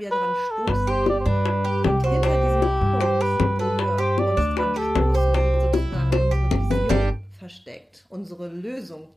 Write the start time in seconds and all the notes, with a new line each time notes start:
0.11 B4
0.51 A4
0.67 G1 B4, high bongo
0.87 G4 C5
1.06 D5, high bongo
1.20 C5
1.26 G2 D4 B4
1.46 high bongo
1.65 G4
1.84 C2 G4, high bongo, low bongo
2.04 F#4 C5
2.23 C4 G4, high bongo
2.43 high bongo
2.62 E4, high bongo
2.81 G2, high bongo
3.01 C5, high bongo
3.21 G4 B4
3.40 G2, high bongo, low bongo
3.59 A4 B4, high bongo
3.79 B4, high bongo
3.98 G4 C5
4.18 D5, high bongo
4.37 D2 D4
4.57 B4, high bongo
4.76 G4 A4
4.95 C2, high bongo, low bongo
5.15 G4 C5
5.34 C4, high bongo
5.54 high bongo
5.73 E4, high bongo
5.92 C2, high bongo
6.12 C5, high bongo
6.31 G4
6.51 G1, low bongo
6.71 B4, low bongo
6.89 G1 G3 D4 G4, low bongo